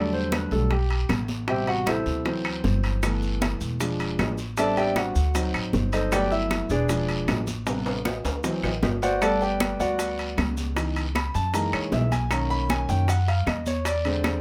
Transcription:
Already playing: upright bass E2, grand piano D3 F#3 G3 A3 D5
0.13 grand piano C5, high bongo, high conga
0.32 grand piano B4, high bongo, high conga, high timbale, short guiro, claves
0.51 upright bass B1, grand piano D3 F#3 G3 A3 A4, high bongo, high conga, short guiro
0.70 grand piano G4, high bongo, high conga, high timbale, long guiro
0.90 high bongo, high conga, high timbale
1.09 upright bass A1, high bongo, low bongo, high conga, high timbale, short guiro, claves
1.28 high conga, short guiro
1.48 grand piano B2 C3 G3 G4 C5 E5 G5, high bongo, high conga, high timbale, long guiro
1.67 grand piano F#4 F#5, high bongo, high conga, high timbale
1.86 grand piano E4 A4 C5 E5, high bongo, high conga, high timbale, short guiro, claves
2.06 upright bass D2, high bongo, high conga, short guiro
2.25 grand piano E3 F#3 C4, high bongo, high conga, high timbale, long guiro
2.45 high bongo, high conga, high timbale, claves
2.64 upright bass G1, high bongo, low bongo, high conga, short guiro
2.83 high timbale, short guiro
3.03 grand piano E3 A3 B3, high bongo, high conga, high timbale, long guiro, claves, maracas
3.22 high bongo, high conga, maracas
3.41 high bongo, high conga, high timbale, short guiro, claves, maracas
3.61 upright bass E1, high bongo, high conga, short guiro, maracas
3.80 grand piano F3 G#3 D4, high bongo, high conga, high timbale, long guiro, maracas
4.00 high bongo, high conga, high timbale, maracas
4.19 upright bass A1, high bongo, low bongo, high conga, high timbale, low timbale, short guiro, claves, maracas
4.38 short guiro, maracas
4.57 grand piano G3 B3 C4 D4 A4 D5 E5 A5, high bongo, high timbale, long guiro, maracas
4.77 grand piano G4 D5 E5 G5, high bongo, high conga, high timbale, maracas
4.96 grand piano F#4 F#5, high bongo, high conga, high timbale, short guiro, claves, maracas
5.15 upright bass D2, high bongo, high conga, short guiro, maracas
5.34 grand piano F#3 C4 D#4, high bongo, high conga, high timbale, long guiro, maracas
5.54 upright bass A1, high bongo, high conga, high timbale, claves, maracas
5.73 upright bass G1, high bongo, low bongo, high conga, short guiro, maracas
5.92 grand piano D#4 A4 C5 D#5, high timbale, short guiro, maracas
6.12 grand piano F#3 A3 B3 G4 B4 D5 G5, high bongo, high conga, high timbale, long guiro, claves, maracas
6.32 grand piano E4 E5, high bongo, high conga, maracas
6.50 high bongo, high conga, high timbale, short guiro, claves, maracas
6.70 upright bass E1, grand piano D4 G#4 B4 D5, high bongo, high conga, short guiro, maracas
6.89 grand piano F3 G#3 D4, high bongo, high conga, high timbale, long guiro, maracas
7.09 high bongo, high conga, high timbale, maracas
7.28 upright bass A1, high bongo, low bongo, high conga, high timbale, low timbale, short guiro, claves, maracas
7.47 high conga, short guiro, maracas
7.67 grand piano C3 G3 B3, high bongo, high timbale, long guiro, maracas
7.86 high bongo, high conga, high timbale, maracas
8.05 high bongo, high conga, low timbale, short guiro, claves, maracas
8.24 upright bass D2, high bongo, high conga, high timbale, short guiro, maracas
8.44 grand piano E3 F#3 C4, high bongo, high conga, low timbale, long guiro, maracas
8.63 upright bass A1, high bongo, high conga, low timbale, claves, maracas
8.82 upright bass G1, high bongo, low bongo, high conga, low timbale, short guiro, maracas
9.02 grand piano F#4 C5 D5 F#5, low timbale, short guiro, maracas
9.21 grand piano G3 A3 B3 A4 D5 F#5 A5, high bongo, high timbale, long guiro, claves, maracas
9.41 grand piano G4 B4 D5 G5, high bongo, high conga, maracas
9.60 high bongo, high conga, high timbale, short guiro, claves, maracas
9.80 upright bass D2, grand piano F#4 B4 D5 F#5, high bongo, high conga, short guiro, maracas
9.99 high bongo, high conga, high timbale, long guiro, maracas
10.19 high bongo, high conga, high timbale, maracas
10.37 upright bass C#2, high bongo, low bongo, high conga, high timbale, short guiro, claves, maracas
10.57 high conga, short guiro, maracas
10.76 grand piano E3 B3 D#4, high bongo, high conga, high timbale, long guiro, maracas
10.96 high bongo, high conga, high timbale, maracas
11.15 grand piano B5, high bongo, high conga, high timbale, short guiro, claves, maracas
11.34 upright bass F#2, grand piano A5, high bongo, high conga, short guiro, maracas
11.54 grand piano E3 G#3 A#3 D#4 A#5, high bongo, high conga, high timbale, long guiro, maracas
11.73 upright bass C#2, grand piano C#5, high bongo, high conga, high timbale, claves, maracas
11.92 upright bass B1, grand piano E5, high bongo, low bongo, high conga, low timbale, short guiro, maracas
12.12 grand piano G#5, high conga, high timbale, short guiro, maracas
12.31 grand piano D#3 A#3 C#4 A#5, high bongo, high conga, high timbale, long guiro, claves, maracas
12.50 grand piano B5, high bongo, high conga, maracas
12.69 grand piano G#5, high bongo, high conga, high timbale, short guiro, claves, maracas
12.89 upright bass F#2, grand piano D#3 A#3 C#4 G5, high bongo, high conga, short guiro, maracas
13.08 grand piano F#5, high bongo, high conga, high timbale, long guiro, maracas
13.28 grand piano F5, high bongo, high conga, high timbale, maracas
13.46 upright bass E2, grand piano D#5, high bongo, low bongo, high conga, high timbale, short guiro, claves, maracas
13.66 grand piano C#5, high conga, short guiro, maracas
13.85 grand piano D5, high bongo, high conga, high timbale, long guiro, maracas
14.05 grand piano D3 G#3 C4, high bongo, high conga, high timbale, maracas
14.24 high bongo, high conga, high timbale, short guiro, claves, maracas

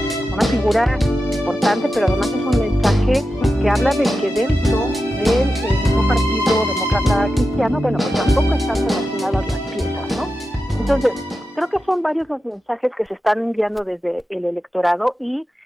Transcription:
Already playing: french horn section B2 G3 E4, reed electric piano B2 D4 E4 G4, string section C5 C6, violin section E5
0.10 closed hi-hat
0.28 upright bass B1
0.40 upright bass C2, violin section E5, snare, closed hi-hat
0.57 violin section D5
0.71 closed hi-hat
0.86 upright bass F1, violin section D5, kick
0.99 upright bass G1, french horn section D3 F4, reed electric piano B3 D4 F4 A4, string section D5 D6, kick, closed hi-hat
1.32 closed hi-hat
1.62 snare, closed hi-hat
1.93 muted upright bass stroke, closed hi-hat
2.08 upright bass B1, kick
2.20 reed electric piano B3 D4 F4 B4, closed hi-hat
2.52 muted upright bass stroke, kick, closed hi-hat
2.70 upright bass G1
2.83 upright bass G1, snare, closed hi-hat
3.12 string section A4 A5, closed hi-hat
3.21 string section B4 B5
3.29 upright bass B1, string section C5 C6
3.36 string section D5 D6
3.41 upright bass C2, french horn section B2 B3 E4, reed electric piano B3 D4 E4 G4, string section E5 E6, kick, closed hi-hat
3.75 violin section D5, closed hi-hat
3.91 closed hi-hat
4.05 snare, closed hi-hat
4.19 violin section E5
4.36 muted upright bass stroke, closed hi-hat
4.50 upright bass E2, kick
4.63 upright bass B1, reed electric piano B3 D4 E4 G4, violin section A5, kick, closed hi-hat
4.89 violin section A5
4.94 violin section G5, closed hi-hat
5.11 upright bass B1
5.25 upright bass C2, snare, closed hi-hat
5.55 violin section B5, closed hi-hat
5.70 upright bass B1, kick
5.83 upright bass C2, reed electric piano B3 D4 E4 G4, violin section C6, kick, closed hi-hat
6.17 closed hi-hat
6.46 upright bass E2, snare, closed hi-hat
6.76 closed hi-hat
6.92 upright bass B1, kick
7.05 upright bass B1, reed electric piano B3 D4 E4 A4, kick, closed hi-hat
7.36 kick, closed hi-hat
7.53 upright bass C2
7.68 upright bass D2
7.98 violin section G5, snare
8.12 upright bass B1, snare
8.26 upright bass C2, french horn section C3 G3 B3 E4, reed electric piano B3 D4 E4 G4, string section G4 E5 B5, kick, closed hi-hat
8.59 closed hi-hat
8.72 upright bass B1, reed electric piano B3 D4 E4 G4, closed hi-hat
8.89 violin section E5, snare, closed hi-hat
9.19 violin section C5, closed hi-hat
9.34 violin section E5, kick
9.49 kick, closed hi-hat
9.66 snare
9.78 upright bass E2, reed electric piano B3 D4 E4, violin section G5, closed hi-hat
9.82 reed electric piano G4
10.09 upright bass C2, violin section A5, snare, closed hi-hat
10.40 closed hi-hat
10.54 upright bass F1, violin section B5, kick
10.69 upright bass G1, french horn section D3 F4, reed electric piano B3 D4 F4 A4, string section B4 G5 D6, kick, closed hi-hat
10.86 closed hi-hat
11.01 closed hi-hat
11.15 upright bass F1, reed electric piano B3 D4 F4 B4, closed hi-hat
11.30 snare, closed hi-hat
11.61 closed hi-hat
11.76 kick
11.91 snare, closed hi-hat
12.07 snare
12.19 reed electric piano B3 D4 F4 A4, kick, closed hi-hat
12.51 upright bass B1, snare, closed hi-hat
12.82 closed hi-hat
12.98 upright bass F1

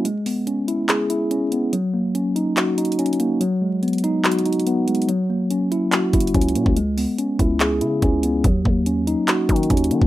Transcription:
0.05 tine electric piano G#3, closed hi-hat
0.26 tine electric piano B3, open hi-hat
0.47 tine electric piano C#4, closed hi-hat
0.68 tine electric piano E4, closed hi-hat
0.89 tine electric piano G#4, clap, closed hi-hat
1.10 tine electric piano E4, closed hi-hat
1.31 tine electric piano C#4, closed hi-hat
1.52 tine electric piano B3, closed hi-hat
1.73 tine electric piano F#3, closed hi-hat
1.94 tine electric piano A#3
2.15 tine electric piano C#4, closed hi-hat
2.36 tine electric piano D#4, closed hi-hat
2.57 tine electric piano F#4, clap, closed hi-hat
2.78 tine electric piano D#4, closed hi-hat
2.85 closed hi-hat
2.92 closed hi-hat
2.99 tine electric piano C#4, closed hi-hat
3.06 closed hi-hat
3.13 closed hi-hat
3.20 tine electric piano A#3, closed hi-hat
3.41 tine electric piano F#3, closed hi-hat
3.62 tine electric piano G#3
3.83 tine electric piano B3, closed hi-hat
3.88 closed hi-hat
3.93 closed hi-hat
3.98 closed hi-hat
4.04 tine electric piano D#4, closed hi-hat
4.25 tine electric piano F#4, clap, closed hi-hat
4.32 closed hi-hat
4.39 closed hi-hat
4.46 tine electric piano D#4, closed hi-hat
4.53 closed hi-hat
4.60 closed hi-hat
4.67 tine electric piano B3, closed hi-hat
4.88 tine electric piano G#3, closed hi-hat
4.95 closed hi-hat
5.02 closed hi-hat
5.09 tine electric piano F#3, closed hi-hat
5.30 tine electric piano A#3
5.50 tine electric piano C#4, closed hi-hat
5.72 tine electric piano E4, closed hi-hat
5.92 tine electric piano F#4, clap, closed hi-hat
6.13 808-style bass F#1, tine electric piano E4, kick, closed hi-hat
6.20 closed hi-hat
6.27 closed hi-hat
6.34 808-style bass C#2, tine electric piano C#4, kick, closed hi-hat
6.41 closed hi-hat
6.48 closed hi-hat
6.55 808-style bass A#2, tine electric piano A#3, closed hi-hat
6.66 808-style bass C#2, kick
6.76 tine electric piano G#3, closed hi-hat
6.97 tine electric piano B3, open hi-hat
7.18 tine electric piano C#4, closed hi-hat
7.39 808-style bass C#2, tine electric piano E4, kick, closed hi-hat
7.60 tine electric piano G#4, clap, closed hi-hat
7.81 808-style bass C#3, tine electric piano E4, closed hi-hat
8.02 808-style bass C#2, tine electric piano C#4, kick, closed hi-hat
8.23 tine electric piano B3, closed hi-hat
8.44 808-style bass D#2, tine electric piano F#3, kick, closed hi-hat
8.65 808-style bass D#2, tine electric piano A#3, kick
8.86 tine electric piano C#4, closed hi-hat
9.07 tine electric piano D#4, closed hi-hat
9.28 tine electric piano F#4, clap, closed hi-hat
9.49 808-style bass D#3, tine electric piano D#4, kick, closed hi-hat
9.56 closed hi-hat
9.63 closed hi-hat
9.70 808-style bass D#2, tine electric piano C#4, kick, closed hi-hat
9.77 closed hi-hat
9.84 closed hi-hat
9.91 808-style bass D#3, tine electric piano A#3, closed hi-hat
10.02 808-style bass G#1, kick

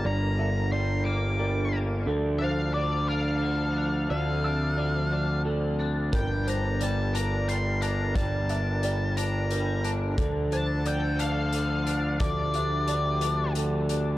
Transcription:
Already playing: clean electric guitar G3 A#3, analog synth pad G3 D4 A#4
0.05 picked electric bass G1, clean electric guitar G2, felt piano D5, lead electric guitar A#5
0.39 clean electric guitar D3, felt piano E5
0.72 clean electric guitar G3, felt piano D5, lead electric guitar C6
1.05 clean electric guitar A#3, lead electric guitar D6
1.39 clean electric guitar G3, felt piano A#4
1.73 clean electric guitar A#3
2.07 picked electric bass D2, clean electric guitar D3, analog synth pad F3 A4, felt piano A4
2.39 clean electric guitar D4, felt piano C5, lead electric guitar F5
2.74 clean electric guitar D3, lead electric guitar D5, felt piano D5
3.09 clean electric guitar D4, lead electric guitar F5
3.43 clean electric guitar D3
3.77 clean electric guitar D4
4.10 picked electric bass D2, clean electric guitar D3, analog synth pad C4, felt piano D5, lead electric guitar F5
4.44 clean electric guitar D4, felt piano E6
4.77 clean electric guitar D3, felt piano D5
5.12 clean electric guitar D4
5.45 clean electric guitar D3, felt piano A4
5.79 clean electric guitar D4
6.12 picked electric bass G1, clean electric guitar G3, analog synth pad G3 D4 A#4, felt piano A#4, lead electric guitar G5, kick, closed hi-hat
6.47 clean electric guitar D4, felt piano C5, lead electric guitar A#5, closed hi-hat
6.80 clean electric guitar G3, felt piano D5, lead electric guitar A5, closed hi-hat
7.14 clean electric guitar D4, lead electric guitar A#5, closed hi-hat
7.49 clean electric guitar G3, lead electric guitar C6, closed hi-hat
7.81 clean electric guitar D4, lead electric guitar A#5, closed hi-hat
8.15 picked electric bass G1, clean electric guitar G3, felt piano D5, lead electric guitar A5, kick, closed hi-hat
8.49 clean electric guitar D4, felt piano E5, closed hi-hat
8.83 clean electric guitar G3, felt piano D5, closed hi-hat
9.17 clean electric guitar D4, lead electric guitar A#5, closed hi-hat
9.51 clean electric guitar G3, felt piano A#4, closed hi-hat
9.84 clean electric guitar D4, closed hi-hat
10.18 picked electric bass D2, clean electric guitar D3, analog synth pad F3 A4, felt piano A4, kick, closed hi-hat
10.52 clean electric guitar D4, felt piano C5, lead electric guitar A5, closed hi-hat
10.86 clean electric guitar D3, felt piano D5, lead electric guitar G5, closed hi-hat
11.19 clean electric guitar D4, lead electric guitar F5, closed hi-hat
11.53 clean electric guitar D3, closed hi-hat
11.87 clean electric guitar D4, closed hi-hat
12.20 picked electric bass D2, clean electric guitar D3, analog synth pad G4, felt piano D5, lead electric guitar D5, kick, closed hi-hat
12.54 clean electric guitar D4, felt piano E5, closed hi-hat
12.88 clean electric guitar D3, felt piano D5, closed hi-hat
13.21 clean electric guitar D4, closed hi-hat
13.55 clean electric guitar D3, felt piano A4, closed hi-hat
13.89 clean electric guitar D4, closed hi-hat

